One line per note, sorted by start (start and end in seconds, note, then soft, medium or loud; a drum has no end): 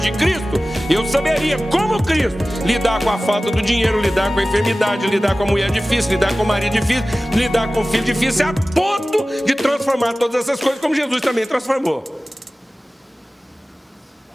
0.00 0.20 A#1 loud
0.00 0.55 A#2 medium
0.00 0.13 G#3 medium
0.00 0.34 A#3 medium
0.00 0.54 A#3 medium
0.00 0.10 C#4 medium
0.00 0.55 F4 medium
0.00 0.54 G#4 medium
0.00 0.54 C#5 medium
0.00 0.51 G#5 loud
0.00 closed hi-hat medium
0.14 0.34 G#3 medium
0.14 0.53 G#3 medium
0.14 0.53 G#4 medium
0.14 closed hi-hat medium
0.19 closed hi-hat medium
0.24 0.54 A#1 loud
0.24 kick loud
0.24 closed hi-hat medium
0.30 closed hi-hat soft
0.35 0.55 G#3 medium
0.35 closed hi-hat medium
0.55 0.75 D#1 loud
0.55 1.35 D#3 loud
0.55 2.18 D#3 medium
0.55 2.18 A#3 medium
0.55 0.72 A#3 medium
0.55 2.18 F#4 medium
0.55 0.71 A#4 medium
0.55 1.74 F#5 loud
0.55 kick loud
0.55 closed hi-hat medium
0.76 1.95 D#1 loud
0.76 1.57 F#3 medium
0.76 0.92 B3 medium
0.76 0.92 B4 medium
0.76 finger snap medium
0.76 kick medium
0.76 snare loud
0.76 open hi-hat medium
0.96 1.35 A#3 medium
0.96 1.99 A#3 medium
0.96 1.35 A#4 medium
0.96 closed hi-hat medium
1.17 2.20 F#4 loud
1.17 closed hi-hat medium
1.27 closed hi-hat medium
1.37 2.19 D#3 medium
1.37 1.54 F#3 medium
1.37 1.53 F#4 medium
1.37 finger snap loud
1.37 snare loud
1.37 closed hi-hat soft
1.44 closed hi-hat medium
1.51 closed hi-hat medium
1.58 1.77 F#3 medium
1.58 1.74 A#3 medium
1.58 1.74 A#4 medium
1.58 closed hi-hat medium
1.78 1.98 F#3 medium
1.78 1.95 F#3 medium
1.78 1.95 F#4 loud
1.78 closed hi-hat medium
1.99 2.19 D#2 loud
1.99 2.18 F#3 medium
1.99 kick medium
1.99 closed hi-hat medium
2.04 closed hi-hat medium
2.09 closed hi-hat medium
2.15 closed hi-hat medium
2.20 2.39 F#1 loud
2.20 3.01 F#3 loud
2.20 3.82 F#3 medium
2.20 2.36 C#4 medium
2.20 3.82 F#4 medium
2.20 3.82 A#4 medium
2.20 2.36 C#5 medium
2.20 kick loud
2.20 closed hi-hat medium
2.39 3.09 F#1 loud
2.39 3.21 A#3 medium
2.39 2.57 D#4 medium
2.39 2.56 D#5 medium
2.39 2.60 F5 medium
2.39 kick medium
2.39 closed hi-hat soft
2.45 closed hi-hat medium
2.50 closed hi-hat medium
2.55 closed hi-hat medium
2.61 3.64 C#4 medium
2.61 3.00 C#4 medium
2.61 2.99 C#5 medium
2.61 3.80 F#5 loud
2.61 closed hi-hat medium
2.81 3.84 F#4 medium
2.81 closed hi-hat medium
3.02 3.83 F#3 medium
3.02 3.18 A#3 medium
3.02 3.18 A#4 medium
3.02 finger snap medium
3.02 snare loud
3.02 closed hi-hat medium
3.22 3.41 A#3 medium
3.22 3.39 C#4 medium
3.22 3.38 C#5 medium
3.22 closed hi-hat soft
3.33 closed hi-hat medium
3.42 3.62 A#3 medium
3.42 3.82 A#3 medium
3.42 3.81 A#4 medium
3.42 closed hi-hat medium
3.48 closed hi-hat medium
3.53 3.83 A#1 loud
3.53 kick loud
3.53 closed hi-hat soft
3.58 closed hi-hat soft
3.63 3.84 A#3 medium
3.63 closed hi-hat medium
3.84 4.04 G#1 loud
3.84 5.47 B2 medium
3.84 4.64 G#3 medium
3.84 4.01 B3 medium
3.84 7.09 G#4 medium
3.84 4.00 B4 medium
3.84 5.47 A#5 medium
3.84 5.24 A#5 loud
3.84 kick loud
3.84 closed hi-hat medium
4.04 4.57 G#1 loud
4.04 4.86 A#3 medium
4.04 4.21 C#4 medium
4.04 4.21 C#5 medium
4.04 finger snap medium
4.04 kick medium
4.04 snare loud
4.04 open hi-hat medium
4.25 5.28 B3 medium
4.25 4.64 B3 medium
4.25 4.64 B4 medium
4.25 closed hi-hat medium
4.45 5.48 G#4 medium
4.45 closed hi-hat soft
4.56 4.75 G#2 loud
4.56 closed hi-hat medium
4.66 5.48 G#3 medium
4.66 4.83 G#3 medium
4.66 4.82 G#4 medium
4.66 finger snap medium
4.66 snare loud
4.66 closed hi-hat medium
4.87 5.06 A#3 medium
4.87 5.03 B3 medium
4.87 5.03 B4 medium
4.87 closed hi-hat medium
5.07 5.24 G#3 medium
5.07 5.27 A#3 medium
5.07 5.23 G#4 loud
5.07 closed hi-hat medium
5.28 5.48 G#1 loud
5.28 5.48 A#3 medium
5.28 5.47 G#5 medium
5.28 kick medium
5.28 closed hi-hat medium
5.48 5.68 A#1 loud
5.48 6.29 A#2 loud
5.48 8.74 A#3 medium
5.48 5.65 C#4 medium
5.48 7.11 C#5 medium
5.48 5.65 C#5 medium
5.48 kick loud
5.48 closed hi-hat medium
5.69 6.78 A#1 loud
5.69 6.50 G#3 medium
5.69 5.86 D#4 medium
5.69 5.85 D#5 medium
5.69 5.88 F#5 medium
5.69 kick loud
5.69 closed hi-hat soft
5.74 closed hi-hat medium
5.79 closed hi-hat medium
5.84 closed hi-hat medium
5.89 6.92 A#3 medium
5.89 6.29 C#4 medium
5.89 6.28 C#5 medium
5.89 7.09 G#5 loud
5.89 closed hi-hat medium
6.10 7.13 F4 medium
6.10 closed hi-hat medium
6.30 7.13 A#2 medium
6.30 6.47 A#3 medium
6.30 6.47 A#4 medium
6.30 finger snap loud
6.30 snare loud
6.30 closed hi-hat medium
6.51 6.71 G#3 medium
6.51 6.68 C#4 medium
6.51 6.67 C#5 medium
6.51 closed hi-hat soft
6.61 closed hi-hat medium
6.72 6.91 G#3 medium
6.72 7.11 G#3 medium
6.72 7.10 G#4 medium
6.72 closed hi-hat medium
6.77 closed hi-hat medium
6.82 7.11 A#1 loud
6.82 kick loud
6.82 closed hi-hat medium
6.87 closed hi-hat soft
6.92 7.13 G#3 medium
6.92 closed hi-hat medium
7.12 7.32 D#1 loud
7.12 8.76 D#3 medium
7.12 7.93 D#3 loud
7.12 7.29 A#3 medium
7.12 8.75 F#4 medium
7.12 7.29 A#4 medium
7.12 8.32 F#5 loud
7.12 kick loud
7.12 closed hi-hat medium
7.33 8.53 D#1 loud
7.33 8.14 F#3 medium
7.33 7.50 B3 medium
7.33 7.49 B4 medium
7.33 finger snap medium
7.33 kick loud
7.33 snare medium
7.33 open hi-hat medium
7.54 7.93 A#3 medium
7.54 8.57 A#3 medium
7.54 7.92 A#4 medium
7.54 closed hi-hat medium
7.74 8.77 F#4 loud
7.74 closed hi-hat medium
7.85 closed hi-hat medium
7.94 8.77 D#3 medium
7.94 8.11 F#3 medium
7.94 8.11 F#4 medium
7.94 finger snap medium
7.94 snare loud
7.94 closed hi-hat soft
8.02 closed hi-hat medium
8.09 closed hi-hat medium
8.15 8.34 F#3 medium
8.15 8.32 A#3 medium
8.15 8.32 A#4 medium
8.15 closed hi-hat medium
8.36 8.55 F#3 medium
8.36 8.53 F#3 medium
8.36 8.52 F#4 loud
8.36 closed hi-hat medium
8.57 8.76 D#2 loud
8.57 8.77 F#3 medium
8.57 kick medium
8.57 closed hi-hat medium
8.62 closed hi-hat medium
8.67 closed hi-hat medium
8.72 closed hi-hat medium
8.77 8.94 C#4 medium
8.77 8.93 C#5 medium
8.77 closed hi-hat medium
8.98 9.14 D#4 medium
8.98 9.14 D#5 medium
8.98 closed hi-hat soft
9.03 closed hi-hat medium
9.08 closed hi-hat medium
9.13 closed hi-hat medium
9.18 9.57 C#4 medium
9.18 9.57 C#5 medium
9.18 closed hi-hat medium
9.39 closed hi-hat medium
9.59 9.76 A#3 medium
9.59 9.75 A#4 medium
9.59 finger snap medium
9.59 snare loud
9.59 closed hi-hat medium
9.80 9.96 C#4 medium
9.80 9.96 C#5 medium
9.80 closed hi-hat soft
9.90 closed hi-hat medium
10.00 10.39 A#3 medium
10.00 10.39 A#4 medium
10.00 closed hi-hat medium
10.05 closed hi-hat medium
10.11 closed hi-hat medium
10.16 closed hi-hat soft
10.21 closed hi-hat medium
10.41 closed hi-hat medium
10.62 finger snap medium
10.62 snare medium
10.62 open hi-hat medium
10.83 closed hi-hat medium
11.03 closed hi-hat soft
11.13 closed hi-hat medium
11.24 finger snap loud
11.24 snare loud
11.24 closed hi-hat medium
11.44 closed hi-hat medium
11.65 closed hi-hat medium
11.85 closed hi-hat medium
12.06 closed hi-hat medium
12.26 closed hi-hat soft
12.32 closed hi-hat medium
12.37 closed hi-hat medium
12.42 closed hi-hat medium
12.47 closed hi-hat medium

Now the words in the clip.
de Cristo, eu saberia como Cristo lidar com a falta do dinheiro, lidar com a enfermidade, lidar com a mulher difícil, lidar com o marido difícil, lidar com o filho difícil, a ponto de transformar todas essas coisas como Jesus também transformou.